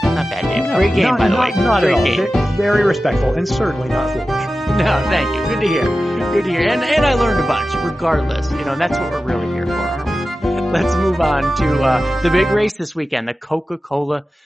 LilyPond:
<<
  \new Staff \with { instrumentName = "Violin section" } { \time 3/4 \key g \mixolydian \tempo 4 = 156 g''4 e''4. r8 | c''8. g''8. e''8 d''8 c''8 | b'2~ b'8 r8 | \key c \minor r2. |
r8 b''8 c'''4 ees'''8 d'''8 | c'''8. r2 r16 | r2. | r2. |
r2. | r2. | r2. | }
  \new Staff \with { instrumentName = "Bandoneon" } { \time 3/4 \key g \mixolydian r2. | r2. | r2. | \key c \minor r4 <ees' ees''>8. <f' f''>16 <g' g''>8 <ees' ees''>8~ |
<ees' ees''>2~ <ees' ees''>8 r8 | r4 <ees' ees''>8. <f' f''>8 <ees' ees''>8. | <d' d''>16 <f' f''>16 <g' g''>2 r8 | r4 <d' d''>8. <ees' ees''>16 <f' f''>8 <d' d''>8 |
r4 <f' f''>8. <g' g''>16 <aes' aes''>8 <f' f''>8 | r4 <d' d''>8. <ees' ees''>16 <f' f''>8 <d' d''>8 | <c' c''>2~ <c' c''>8 r8 | }
  \new Staff \with { instrumentName = "Vibraphone" } { \time 3/4 \key g \mixolydian r2. | r2. | r4 g'16 a'8. b'16 g'8. | \key c \minor r2. |
r8 c''4 g'8 aes'8 f'16 g'16 | aes'8. r2 r16 | r2. | r2. |
r2. | r2. | r2. | }
  \new Staff \with { instrumentName = "String section" } { \time 3/4 \key g \mixolydian <d' e' g'>8 r8 <d' e' g'>8 r8 <d' e' g'>8 r8 | <a f' g'>8 r8 <a f' g'>8 r8 <a f' g'>8 r8 | <b d' g'>8 r8 <b d' g'>8 r8 <b d' g'>8 r8 | \key c \minor <c' ees' g'>4 <c' ees' g'>4 <c' ees' g'>4 |
<c' ees' aes'>4 <c' ees' aes'>4 <c' ees' aes'>4 | <c' f' aes'>4 <c' f' aes'>4 <c' f' aes'>4 | <b d' g'>4 <b d' g'>4 <b d' g'>4 | <c' d'>4 <c' d' ees'>4 <c' d' ees'>4 |
<aes c' f'>4 <aes c' f'>4 <aes c' f'>4 | <g b f'>4 <g b f'>4 <g b f'>4 | <c' d'>4 <c' d' ees'>4 <c' d' ees'>4 | }
  \new Staff \with { instrumentName = "Nylon-string guitar" } { \clef bass \time 3/4 \key g \mixolydian <b, d g b e'>16 r8. <b, d g b e'>8 r8 <b, d g b e'>8 r8 | <f g c' f'>16 r8. <f g c' f'>8 r8 <f g c' f'>8 r8 | <b, d g b g'>16 r8. <b, d g b g'>8 r8 <b, d g b g'>8 r8 | \key c \minor <c ees g c' g'>4 <c ees g c' g'>8 r8 <c ees g c' g'>8 r8 |
<c ees aes c' aes'>4 <c ees aes c' aes'>8 r8 <c ees aes c' aes'>8 r8 | <c f aes c' f'>4 <c f aes c' f'>8 r8 <c f aes c' f'>8 r8 | <b, d g b g'>4 <b, d g b g'>8 r8 <b, d g b g'>8 r8 | <c ees g d' g'>4 <c ees g d' g'>8 r8 <c ees g d' g'>8 r8 |
<c f aes c' f'>4 <c f aes c' f'>8 r8 <c f aes c' f'>8 r8 | <g b f'>4 <g b f'>8 r8 <g b f'>8 r8 | <c ees g d' g'>4 <c ees g d' g'>8 r8 <c ees g d' g'>8 r8 | }
  \new Staff \with { instrumentName = "Upright bass" } { \clef bass \time 3/4 \key g \mixolydian e,8 r8 b,,8 r8 e,8 r8 | f,8 r8 c,8 r8 f,8 r8 | g,,8 r8 d,8 r8 g,,8 r8 | \key c \minor c,4 g,,4 c,4 |
c,4 c,4 c,4 | f,4 c,4 f,4 | g,,4 d,4 g,,4 | c,4 g,,4 c,4 |
f,4 c,4 f,4 | g,,4 d,4 g,,4 | c,4 g,,4 c,4 | }
>>